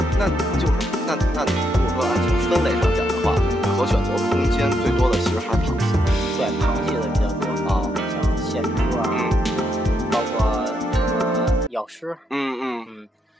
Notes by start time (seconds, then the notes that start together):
Already playing: F3 A3 C4 D#4 G4 A4
0.00 D#2, high conga
0.12 kick, shaker
0.26 D2, high conga, shaker
0.39 cross-stick, open hi-hat, high conga, low conga, shaker
0.53 C2, high conga, shaker
0.66 kick, shaker
0.80 snare, shaker
0.93 C4 A4 A5, cross-stick, open hi-hat, high conga, shaker
1.08 D#4 C5, shaker
1.20 F4 D5 G5, kick, low conga, shaker
1.34 G4 D#5, high conga, shaker
1.46 F2 F3 A#3 C4 D4 G4 A4 F5, cross-stick, snare, open hi-hat, shaker
1.56 A4
1.61 shaker
1.74 F2, kick, low conga, shaker
1.88 high conga, shaker
2.01 F4, open hi-hat, shaker
2.15 F2, high conga, shaker
2.28 kick, shaker
2.42 high conga, shaker
2.55 D2, cross-stick, open hi-hat, high conga, low conga, shaker
2.69 high conga, shaker
2.82 F2 A4, kick, shaker
2.96 D2, shaker
3.09 cross-stick, open hi-hat, high conga, shaker
3.24 D2, shaker
3.36 F2 G4, kick, low conga, shaker
3.50 high conga, shaker
3.62 G2 G3 A#3 D4 F4 A4, cross-stick, open hi-hat, shaker
3.78 F4, shaker
3.91 G2, kick, low conga, shaker
4.04 high conga, shaker
4.18 open hi-hat, shaker
4.32 F2, cross-stick, high conga, shaker
4.45 kick, shaker
4.59 D2, mid tom, high conga, shaker
4.72 cross-stick, open hi-hat, high conga, low conga, shaker
4.86 C2, high conga, shaker
4.99 kick, shaker
5.13 F2, snare, shaker
5.25 F2 A#5, cross-stick, snare, open hi-hat, high conga, shaker
5.40 shaker
5.52 D2 F5, kick, high tom, low conga, shaker
5.67 C2, high conga, shaker
5.78 G3 A#3 D4 F4 G4, mid tom, open hi-hat, shaker
5.94 D2, floor tom, shaker
6.05 D#2 D#3 G3 A#3 D4 D#4 G4, kick, crash, low conga, shaker
6.09 A#4
6.21 high conga, shaker
6.34 shaker
6.48 high conga, shaker
6.59 G3 A#3 D4 D#4 A#4, kick, shaker
6.75 high conga, shaker
6.88 cross-stick, high conga, shaker
7.02 high conga, shaker
7.15 kick, shaker
7.29 shaker
7.40 G3 A#3 D4 D#4 A#4, cross-stick, high conga, shaker
7.56 shaker
7.69 kick, low conga, shaker
7.83 high conga, shaker
7.94 F2 D#3 F3 A3 C4 D#4 G4 A4, cross-stick, shaker
8.10 shaker
8.23 kick, low conga, shaker
8.37 high conga, shaker
8.50 shaker
8.64 cross-stick, high conga, shaker
8.75 F3 A3 C4 D#4 F4, kick, shaker
8.91 high conga, shaker
9.04 C6, cross-stick, high conga, shaker
9.13 A5
9.18 high conga, shaker
9.31 G5, kick, shaker
9.45 snare, shaker
9.56 F3 A3 C4 D#4 G4, cross-stick, high conga, shaker
9.73 shaker
9.85 G5, kick, low conga, shaker
9.99 high conga, shaker
10.10 F3 A#3 C4 D4, cross-stick, snare, shaker
10.14 A4
10.21 F5
10.26 shaker
10.39 kick, low conga, shaker
10.53 high conga, shaker
10.66 shaker
10.81 high conga, shaker
10.91 F3 A#3 C4 C#4, kick, shaker
10.95 C5
11.01 D4
11.07 high conga, shaker
11.20 cross-stick, high conga, shaker
11.34 high conga, shaker
11.47 kick, shaker
11.62 shaker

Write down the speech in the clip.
那就是那那如果说按从分类上讲的话，嗯可选择空间最多的其实还是螃蟹对，螃蟹的比较多，啊。像线珠啊，嗯嗯包括什么药师，嗯嗯，嗯，